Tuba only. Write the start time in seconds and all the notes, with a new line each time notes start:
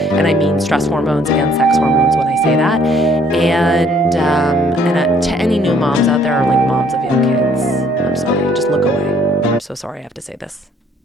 0.11 G2
0.40 G2
0.69 D2
0.98 D2
1.28 D#2
1.73 D#2
2.44 D#3
2.73 D#2
3.31 F2
3.60 F2
4.05 F2
4.77 F3
5.06 F2
5.36 F2
5.64 C2
6.39 C2
7.11 C3
7.40 C2
7.98 F1
8.27 G1
8.73 G1
9.44 A#2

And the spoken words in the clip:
and I mean stress hormones and sex hormones when I say that. And um, and uh, to any new moms out there, or like moms of young kids, I'm sorry, just look away. I'm so sorry I have to say this.